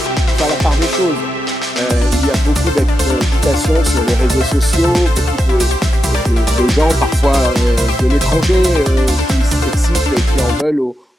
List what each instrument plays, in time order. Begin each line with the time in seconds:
Already playing: analog synth pad C3 C4 G4 E5, riser
0.06 supersaw synth G4, synth arpeggio sound G4, closed hi-hat
0.17 synth arpeggio sound C4, supersaw synth E5 G5, kick, snare, closed hi-hat
0.28 synth arpeggio sound E4, supersaw synth C5, snare, closed hi-hat
0.38 synth arpeggio sound G4, supersaw synth C5, snare, open hi-hat
0.49 supersaw synth C5, synth arpeggio sound C5, snare, closed hi-hat
0.60 synth arpeggio sound C4, supersaw synth C5 A5, kick, snare, closed hi-hat
0.71 synth arpeggio sound C4, supersaw synth C5, snare, closed hi-hat
0.82 synth arpeggio sound E4, supersaw synth C5, snare, open hi-hat, mid tom
0.93 synth arpeggio sound G4, supersaw synth C5 E5, snare
1.47 snare
1.62 snare
1.76 snare
1.90 synth arpeggio sound C4, analog synth pad D4 A4 C5 F5, supersaw synth F4 D5, synth pluck D5, kick, closed hi-hat, crash, cabasa
2.01 synth arpeggio sound D4, synth pluck D4, supersaw synth D4, closed hi-hat, cabasa
2.12 analog synth bass D2, synth pluck D4, supersaw synth D4, synth arpeggio sound F4, open hi-hat, cabasa
2.23 supersaw synth D4, synth pluck D4, synth arpeggio sound A4, closed hi-hat, cabasa
2.34 synth arpeggio sound C4, supersaw synth C5 E5, synth pluck E5, kick, snare, closed hi-hat, cabasa
2.45 synth arpeggio sound C4, supersaw synth D4, synth pluck D4, closed hi-hat, cabasa
2.56 analog synth bass D2, supersaw synth D4, synth arpeggio sound D4, synth pluck D4, open hi-hat, mid tom, cabasa
2.66 synth arpeggio sound F4, supersaw synth A4 C5, synth pluck C5, cabasa
2.77 synth arpeggio sound C4, supersaw synth D4, synth pluck D4, kick, closed hi-hat, cabasa
2.88 supersaw synth D4, synth arpeggio sound D4, synth pluck D4, closed hi-hat, cabasa
2.99 analog synth bass D2, synth arpeggio sound F4, supersaw synth A4 C5, synth pluck C5, open hi-hat, cabasa
3.10 supersaw synth D4, synth pluck D4, synth arpeggio sound A4, closed hi-hat, cabasa
3.21 synth arpeggio sound C4, supersaw synth D4, synth pluck D4, kick, snare, closed hi-hat, cabasa
3.32 synth arpeggio sound C4, supersaw synth F4 A4, synth pluck A4, closed hi-hat, cabasa
3.43 analog synth bass D2, synth arpeggio sound D4, supersaw synth D4, synth pluck D4, open hi-hat, mid tom, cabasa
3.54 supersaw synth D4, synth pluck D4, synth arpeggio sound F4, closed hi-hat, cabasa
3.64 synth arpeggio sound C4, supersaw synth D5 F5, synth pluck F5, kick, closed hi-hat, cabasa
3.75 synth arpeggio sound D4, supersaw synth A4, synth pluck A4, closed hi-hat, cabasa
3.86 analog synth bass D2, synth arpeggio sound F4, supersaw synth A4, synth pluck A4, open hi-hat, cabasa
3.96 supersaw synth A4, synth pluck A4, synth arpeggio sound A4, closed hi-hat, cabasa
4.08 synth arpeggio sound C4, supersaw synth E5 G5, synth pluck G5, kick, snare, closed hi-hat, cabasa
4.19 synth arpeggio sound C4, synth pluck A4, supersaw synth A4, closed hi-hat, cabasa
4.30 analog synth bass D2, synth arpeggio sound D4, supersaw synth A4, synth pluck A4, open hi-hat, mid tom, cabasa
4.40 synth arpeggio sound F4, supersaw synth C5 E5, synth pluck E5, closed hi-hat, cabasa
4.51 synth arpeggio sound C4, supersaw synth A4, synth pluck A4, kick, closed hi-hat, cabasa
4.62 synth arpeggio sound D4, synth pluck A4, supersaw synth A4, closed hi-hat, cabasa
4.73 analog synth bass D2, synth arpeggio sound F4, supersaw synth C5 E5, synth pluck E5, open hi-hat, mid tom, cabasa
4.84 synth pluck A4, supersaw synth A4, synth arpeggio sound A4, closed hi-hat, mid tom, cabasa
4.95 synth arpeggio sound C4, synth pluck A4, supersaw synth A4, kick, snare, closed hi-hat, cabasa
5.06 synth arpeggio sound C4, supersaw synth A4 C5, synth pluck C5, closed hi-hat, cabasa
5.16 analog synth bass D2, synth arpeggio sound D4, synth pluck A4, supersaw synth A4, open hi-hat, mid tom, cabasa
5.27 synth arpeggio sound F4, synth pluck A4, supersaw synth A4, closed hi-hat, cabasa
5.38 synth arpeggio sound C4, analog synth pad E4 G4, supersaw synth C5 E5, synth pluck E5, kick, closed hi-hat, cabasa
5.49 synth arpeggio sound E4, synth pluck G4, supersaw synth G4, closed hi-hat, cabasa
5.60 analog synth bass C2, synth pluck G4, synth arpeggio sound G4, supersaw synth G4, open hi-hat, cabasa
5.71 synth pluck G4, supersaw synth G4, synth arpeggio sound C5, cabasa
5.82 synth arpeggio sound C4, supersaw synth C5 E5, synth pluck E5, kick, snare, closed hi-hat, cabasa
5.92 synth arpeggio sound C4, synth pluck G4, supersaw synth G4, closed hi-hat, cabasa
6.03 analog synth bass C2, synth arpeggio sound E4, synth pluck G4, supersaw synth G4, open hi-hat, mid tom, cabasa
6.14 synth arpeggio sound G4, supersaw synth A#4 D5, synth pluck D5, closed hi-hat, cabasa
6.25 synth arpeggio sound C4, synth pluck G4, supersaw synth G4, kick, closed hi-hat, cabasa
6.36 synth arpeggio sound E4, supersaw synth G4, synth pluck G4, closed hi-hat, cabasa
6.47 analog synth bass C2, synth arpeggio sound G4, supersaw synth A#4 D5, synth pluck D5, open hi-hat, cabasa
6.58 supersaw synth G4, synth pluck G4, synth arpeggio sound C5, closed hi-hat, cabasa
6.68 synth arpeggio sound C4, supersaw synth G4, synth pluck G4, kick, snare, closed hi-hat, cabasa
6.79 synth arpeggio sound C4, supersaw synth G4 A#4, synth pluck A#4, closed hi-hat, cabasa
6.90 analog synth bass C2, synth arpeggio sound E4, synth pluck G4, supersaw synth G4, open hi-hat, mid tom, cabasa
7.01 synth pluck G4, synth arpeggio sound G4, supersaw synth G4, closed hi-hat, cabasa
7.12 synth arpeggio sound C4, supersaw synth E5 G5, synth pluck G5, kick, closed hi-hat, cabasa
7.23 synth arpeggio sound E4, synth pluck C5, supersaw synth C5, closed hi-hat, cabasa
7.33 analog synth bass C2, synth arpeggio sound G4, synth pluck C5, supersaw synth C5, open hi-hat, cabasa
7.45 synth arpeggio sound C5, supersaw synth C5, synth pluck C5, cabasa
7.56 synth arpeggio sound C4, supersaw synth C5 A5, synth pluck A5, kick, snare, closed hi-hat, cabasa
7.67 synth arpeggio sound C4, supersaw synth C5, synth pluck C5, closed hi-hat, cabasa
7.77 analog synth bass C2, synth arpeggio sound E4, synth pluck C5, supersaw synth C5, open hi-hat, mid tom, cabasa
7.88 synth arpeggio sound G4, supersaw synth C5 E5, synth pluck E5, closed hi-hat, cabasa
7.99 synth arpeggio sound C4, synth pluck C5, supersaw synth C5, kick, closed hi-hat, cabasa
8.10 synth arpeggio sound E4, supersaw synth C5, synth pluck C5, closed hi-hat, cabasa
8.21 analog synth bass G1, synth arpeggio sound G4, supersaw synth C5 E5, synth pluck E5, open hi-hat, mid tom, cabasa
8.32 supersaw synth C5, synth pluck C5, synth arpeggio sound C5, closed hi-hat, mid tom, cabasa
8.42 synth arpeggio sound C4, supersaw synth C5, synth pluck C5, kick, snare, closed hi-hat, cabasa
8.53 synth arpeggio sound C4, supersaw synth E4 C5, synth pluck C5, closed hi-hat, cabasa
8.64 analog synth bass C2, synth arpeggio sound E4, synth pluck C5, supersaw synth C5, open hi-hat, mid tom, cabasa
8.75 synth arpeggio sound G4, supersaw synth C5, synth pluck C5, cabasa
8.86 synth arpeggio sound C4, analog synth pad D4 A4 F5, supersaw synth F4 D5, synth pluck D5, kick, closed hi-hat, ride, cabasa
8.97 supersaw synth D4, synth pluck D4, synth arpeggio sound D4, closed hi-hat, cabasa
9.08 analog synth bass D2, supersaw synth D4, synth pluck D4, synth arpeggio sound F4, open hi-hat, ride, cabasa
9.19 supersaw synth D4, synth pluck D4, synth arpeggio sound A4, closed hi-hat, cabasa
9.29 synth arpeggio sound C4, supersaw synth C5 E5, synth pluck E5, kick, snare, closed hi-hat, ride, cabasa
9.40 synth arpeggio sound C4, supersaw synth D4, synth pluck D4, closed hi-hat, cabasa
9.51 analog synth bass D2, supersaw synth D4, synth arpeggio sound D4, synth pluck D4, open hi-hat, mid tom, ride, cabasa
9.62 synth arpeggio sound F4, supersaw synth A4 C5, synth pluck C5, closed hi-hat, cabasa
9.73 synth arpeggio sound C4, supersaw synth D4, synth pluck D4, kick, closed hi-hat, ride, cabasa
9.84 supersaw synth D4, synth arpeggio sound D4, synth pluck D4, closed hi-hat, cabasa
9.95 analog synth bass D2, synth arpeggio sound F4, supersaw synth A4 C5, synth pluck C5, open hi-hat, ride, cabasa
10.06 synth pluck D4, supersaw synth D4, synth arpeggio sound A4, closed hi-hat, cabasa
10.16 synth arpeggio sound C4, supersaw synth D4, synth pluck D4, kick, snare, closed hi-hat, ride, cabasa
10.27 synth arpeggio sound C4, supersaw synth F4 A4, synth pluck A4, closed hi-hat, cabasa
10.38 analog synth bass D2, synth pluck D4, supersaw synth D4, synth arpeggio sound D4, open hi-hat, mid tom, ride, cabasa
10.49 supersaw synth D4, synth pluck D4, synth arpeggio sound F4, closed hi-hat, cabasa
10.59 cabasa